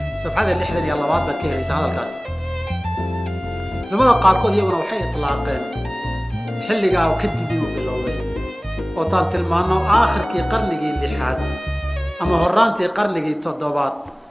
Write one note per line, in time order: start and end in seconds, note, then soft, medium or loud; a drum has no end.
0.00 0.39 E5 medium
0.12 0.37 G1 medium
0.37 0.65 F1 medium
0.37 0.47 F4 soft
0.37 0.47 C5 soft
0.37 0.54 G5 medium
0.52 0.96 A5 medium
0.68 0.93 F1 medium
0.68 1.06 G3 medium
0.68 1.06 C4 medium
0.68 1.06 E4 medium
0.68 1.06 F4 medium
0.68 1.07 B4 medium
0.95 1.53 F5 medium
1.11 1.24 F1 medium
1.11 1.36 G3 medium
1.11 1.37 C4 medium
1.11 1.37 E4 medium
1.11 1.37 F4 medium
1.11 1.37 B4 medium
1.40 1.72 F1 medium
1.40 1.52 G3 medium
1.40 1.52 C4 medium
1.40 1.52 E4 medium
1.40 1.52 F4 medium
1.40 1.53 C5 medium
1.52 1.61 F4 soft
1.52 2.27 E5 medium
1.56 1.63 B4 soft
1.70 1.95 F2 medium
1.82 2.08 G3 medium
1.82 2.08 C4 medium
1.82 2.08 E4 medium
1.82 2.08 F4 medium
1.82 2.08 A4 medium
2.11 2.19 F4 soft
2.11 2.20 A4 soft
2.25 2.64 E1 medium
2.25 2.39 C5 medium
2.40 2.68 C5 medium
2.67 2.84 F2 medium
2.67 2.77 F4 soft
2.67 2.77 B4 soft
2.67 2.84 G5 medium
2.84 2.96 F2 medium
2.84 3.28 A5 medium
2.97 3.37 F2 medium
2.97 3.36 G3 medium
2.97 3.36 C4 medium
2.97 3.36 E4 medium
2.97 3.36 F4 medium
2.97 3.37 A4 medium
3.26 3.85 F5 medium
3.42 3.68 F1 medium
3.42 3.68 G3 medium
3.42 3.67 C4 medium
3.42 3.68 E4 medium
3.42 3.68 F4 medium
3.42 3.68 A4 medium
3.71 3.83 F1 medium
3.71 3.83 G3 medium
3.71 3.83 C4 medium
3.71 3.83 E4 medium
3.71 3.83 F4 medium
3.71 3.84 A4 medium
3.85 3.93 F4 soft
3.85 3.93 A4 soft
3.85 4.59 G5 medium
4.00 4.12 A1 medium
4.14 4.39 A#1 medium
4.14 4.40 A3 medium
4.14 4.40 C4 medium
4.14 4.40 D4 medium
4.14 4.40 F4 medium
4.14 4.40 A#4 medium
4.42 4.68 G2 medium
4.42 4.51 F4 soft
4.42 4.52 A#4 soft
4.58 4.72 F5 medium
4.70 5.15 A#5 medium
5.01 5.26 A#1 medium
5.01 5.09 F4 soft
5.01 5.10 A4 soft
5.16 5.30 G5 medium
5.29 5.55 A#1 loud
5.29 5.67 A3 medium
5.29 5.68 C4 medium
5.29 5.68 D4 medium
5.29 5.68 F4 medium
5.29 5.68 A4 loud
5.29 5.74 F5 medium
5.73 5.87 A#1 medium
5.73 5.99 A3 medium
5.73 5.99 C4 medium
5.73 5.99 D4 medium
5.73 5.99 F4 medium
5.73 5.99 G4 medium
5.73 5.87 G5 medium
5.87 6.29 A#5 loud
6.02 6.35 A#1 medium
6.02 6.14 A3 medium
6.02 6.15 C4 medium
6.02 6.15 D4 medium
6.02 6.15 F4 medium
6.02 6.15 C5 medium
6.16 6.24 F4 soft
6.16 6.25 G4 soft
6.33 6.58 A#2 medium
6.33 6.49 G5 medium
6.45 6.71 A3 medium
6.45 6.71 C4 medium
6.45 6.71 D4 medium
6.45 6.71 F4 medium
6.45 6.71 A#4 medium
6.45 6.92 F5 medium
6.75 6.83 F4 soft
6.75 6.83 A#4 soft
6.90 7.27 A1 medium
6.90 7.06 G5 medium
7.04 7.51 F5 medium
7.33 7.47 A#2 medium
7.33 7.40 F4 soft
7.33 7.41 A#4 soft
7.50 7.61 A#2 medium
7.50 7.79 D#5 medium
7.61 8.01 G#1 medium
7.61 7.99 G#3 medium
7.61 8.00 C4 medium
7.61 8.00 D#4 medium
7.61 8.00 F#4 medium
7.61 8.00 A#4 medium
7.77 8.09 C5 medium
8.06 8.32 G#1 medium
8.06 8.31 G#3 medium
8.06 8.31 C4 medium
8.06 8.31 D#4 medium
8.06 8.31 F#4 medium
8.06 8.31 A#4 medium
8.06 8.21 D#5 medium
8.19 8.37 A#4 medium
8.35 8.47 G#1 medium
8.35 8.47 G#3 medium
8.35 8.47 C4 medium
8.35 8.47 D#4 medium
8.35 8.47 F#4 medium
8.35 8.64 C5 medium
8.35 8.48 C5 medium
8.48 8.56 F#4 soft
8.48 8.57 A#4 soft
8.48 muted fingered electric bass stroke soft
8.64 8.89 G#1 medium
8.64 8.80 D#5 medium
8.76 9.02 G#3 medium
8.76 9.03 C4 medium
8.76 9.03 D#4 medium
8.76 9.03 F#4 medium
8.76 9.03 A#4 medium
8.76 9.64 A#4 medium
9.07 9.33 F#2 medium
9.07 9.15 F#4 soft
9.07 9.15 A#4 soft
9.36 9.62 F2 medium
9.64 9.91 D#2 medium
9.64 9.72 F#4 soft
9.64 9.73 A#4 soft
9.64 9.94 C#5 medium
9.93 10.19 C#2 medium
9.93 10.31 G#3 medium
9.93 10.31 C#4 medium
9.93 10.31 D#4 medium
9.93 10.32 F#4 medium
9.93 10.32 B4 medium
9.93 10.24 D#5 medium
10.23 10.81 F#5 medium
10.37 10.63 B1 medium
10.37 10.99 G#3 medium
10.37 11.00 C#4 medium
10.37 11.00 D#4 medium
10.37 11.00 F#4 medium
10.37 11.00 B4 medium
10.81 11.08 F#5 medium
10.95 11.32 C#2 medium
11.09 11.34 G#3 medium
11.09 11.34 C#4 medium
11.09 11.35 D#4 medium
11.09 11.35 F#4 medium
11.09 11.35 A#4 medium
11.09 11.23 F5 medium
11.38 11.52 C#2 medium
11.38 11.52 G#3 medium
11.38 11.52 C#4 medium
11.38 11.53 D#4 medium
11.38 11.53 F#4 medium
11.38 11.53 G#4 medium
11.38 11.97 D#5 medium
11.54 11.60 F#4 soft
11.54 11.61 B4 soft
11.66 11.80 C#2 medium
11.82 12.07 C#2 medium
11.96 12.05 F#4 soft
11.96 12.06 A#4 soft
11.96 12.25 C#5 medium
12.25 12.38 C#2 medium
12.25 12.46 G#3 medium
12.25 12.46 C#4 medium
12.25 12.46 D#4 medium
12.25 12.46 F#4 medium
12.25 12.46 G#4 medium
12.25 12.46 D#5 medium
12.40 12.46 C#2 medium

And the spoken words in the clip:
safxada lixdan iyo labaad baad ka helaysaa hadalkaas culamada qaarkood iyaguna waxay ilaaqeen xilligaa kadib inuu bilowday oo taan tilmaano aakhirkii qarnigii lixaad ama horaantii qarnigii toddobaad